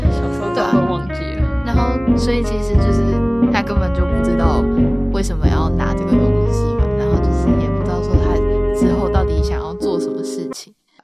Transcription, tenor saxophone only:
0.02 0.08 D#4 medium
0.07 0.40 C#4 loud
0.42 1.04 F4 loud
1.09 1.44 D#4 medium
1.42 1.75 C#4 loud
1.77 2.07 C4 medium
2.10 2.40 A#3 medium
2.44 2.74 G#3 medium
2.77 3.07 G3 medium
3.12 3.41 A#3 medium
3.46 5.08 C#4 medium
5.79 6.10 G3 medium
6.13 6.48 G#3 loud
6.46 6.81 A#3 loud
6.80 7.16 G#3 loud
7.14 7.48 F3 medium
7.47 7.83 G3 medium
7.81 10.17 G#3 medium

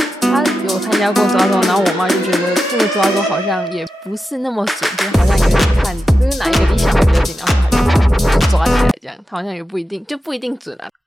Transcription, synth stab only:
0.22 1.13 G3 medium
0.22 1.13 B3 medium
0.22 1.13 E4 medium
0.22 1.13 F#4 medium
1.16 1.31 G3 medium
1.16 1.31 B3 medium
1.16 1.31 E4 medium
1.16 1.31 F#4 loud
1.39 1.61 G3 loud
1.39 1.61 B3 medium
1.39 1.61 E4 medium
1.39 1.61 F#4 loud
2.10 2.24 G3 medium
2.10 2.24 B3 medium
2.10 2.24 E4 medium
2.10 2.24 F#4 medium
3.03 3.18 G3 medium
3.03 3.18 B3 medium
3.03 3.18 E4 medium
3.03 3.18 F#4 loud

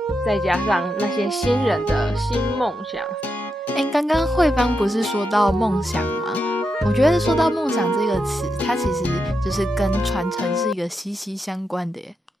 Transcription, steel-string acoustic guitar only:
0.53 0.78 C4 medium
0.53 0.78 C#4 medium
0.53 0.78 F4 soft
0.53 0.78 G#4 medium
1.00 1.23 C4 medium
1.00 1.23 C#4 medium
1.00 1.24 F4 medium
1.00 1.24 G#4 medium
1.42 1.80 G#3 medium
1.42 1.80 C#4 medium
1.42 1.80 F4 medium
1.42 1.80 G#4 medium
1.87 2.12 G#3 medium
1.87 2.12 C4 soft
1.87 2.12 D#4 medium
1.87 2.13 G#4 medium
2.33 2.57 G#3 medium
2.33 2.58 C4 medium
2.33 2.58 D#4 medium
2.33 2.58 G#4 medium
3.23 3.47 G#3 medium
3.23 3.48 C#4 medium
3.23 3.48 F4 medium
3.23 3.48 G#4 medium
3.67 3.92 G#3 medium
3.67 3.92 C#4 medium
3.67 3.93 F4 medium
3.67 3.93 G#4 medium
4.58 4.83 C4 medium
4.58 4.83 C#4 medium
4.58 4.83 F4 medium
4.58 4.83 A#4 medium
5.03 5.27 C4 medium
5.03 5.27 C#4 medium
5.03 5.28 F4 medium
5.03 5.28 A#4 medium
5.93 6.16 A#3 medium
5.93 6.17 D#4 medium
5.93 6.17 F#4 medium
5.93 6.17 A#4 medium
6.35 6.60 A#3 medium
6.35 6.60 D#4 medium
6.35 6.60 F#4 medium
6.35 6.60 A#4 medium
7.25 7.49 A#3 medium
7.25 7.49 C4 medium
7.25 7.49 D#4 medium
7.25 7.50 G#4 medium
7.69 7.94 A#3 medium
7.69 7.94 C4 medium
7.69 7.94 D#4 medium
7.69 7.94 G#4 medium
8.59 8.83 B3 medium
8.59 8.84 C#4 medium
8.59 8.84 F4 medium
8.59 8.84 G#4 medium
9.04 9.28 B3 medium
9.04 9.28 C#4 medium
9.04 9.29 F4 medium
9.04 9.29 G#4 medium
9.93 10.17 A#3 medium
9.93 10.18 D4 soft
9.93 10.18 F4 soft
9.93 10.18 G#4 medium
10.38 10.62 A#3 medium
10.38 10.62 D4 medium
10.38 10.63 F4 medium
10.38 10.63 G#4 medium

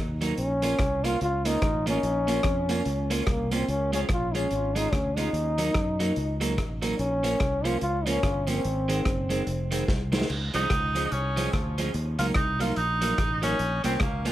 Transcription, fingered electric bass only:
0.00 0.31 D#2 medium
0.38 0.73 A#1 loud
0.80 1.14 C2 medium
1.21 1.56 C#2 medium
1.62 1.97 A1 loud
2.03 2.38 A#1 loud
2.44 2.80 F2 medium
2.86 3.21 C#2 medium
3.27 3.62 C2 medium
3.68 4.04 C#2 loud
4.09 4.45 A#1 medium
4.51 4.86 G#1 medium
4.93 5.28 D2 medium
5.33 5.68 D#2 loud
5.75 6.10 F#2 medium
6.17 6.58 C#2 medium
6.58 6.93 A1 medium
6.99 7.34 A#1 loud
7.41 7.76 C2 medium
7.82 8.17 C#2 medium
8.23 8.58 G1 loud
8.65 9.00 G#1 loud
9.06 9.41 F#1 medium
9.47 9.82 F1 medium
9.89 10.23 C2 medium
10.30 10.51 C#2 loud
10.55 10.68 C2 medium
10.71 11.06 C#2 medium
11.12 11.47 C2 loud
11.53 11.88 D2 medium
11.94 12.16 D#2 loud
12.19 12.33 C#2 medium
12.36 12.71 C2 medium
12.77 13.12 A#1 medium
13.18 13.53 A1 medium
13.60 13.81 A#1 loud
13.84 13.98 C2 medium
14.01 14.31 C#2 medium

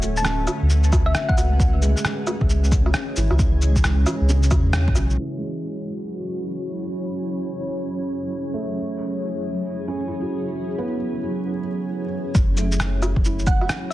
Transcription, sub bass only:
0.00 0.47 D1 medium
0.62 1.14 D2 medium
1.37 1.95 C#2 medium
2.41 2.93 C#2 medium
3.17 3.30 G#1 medium
3.31 4.05 C#2 medium
4.21 4.53 C#2 medium
4.51 4.95 E2 medium
4.96 5.17 B1 loud
12.35 13.14 F#1 loud
13.16 13.68 F#1 medium

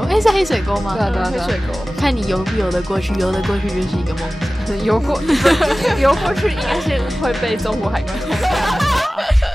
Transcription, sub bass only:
0.27 0.43 D#1 loud
0.76 0.92 D#1 medium
1.25 1.33 D#1 medium
1.38 1.53 D#1 loud
1.74 1.90 D#1 medium
2.22 2.39 D#1 loud
2.71 2.87 D#1 medium
3.20 3.28 D#1 medium
3.33 3.48 D#1 loud
3.69 3.85 D#1 medium
4.17 4.34 D#1 loud
4.66 4.82 D#1 loud
5.15 5.23 D#1 medium
5.28 5.43 D#1 loud
5.64 5.80 D#1 loud
6.13 6.29 D#1 loud
6.61 6.78 D#1 loud
7.10 7.19 D#1 medium
7.23 7.38 D#1 loud
7.59 7.75 D#1 medium
8.08 8.24 D#1 loud
8.56 8.73 D#1 loud

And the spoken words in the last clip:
诶，是黑水沟吗？对啊对啊嗯黑水沟。看你游不游得过去，游得过去就是一个梦想。游过游过去应该是会被中国海关扣下。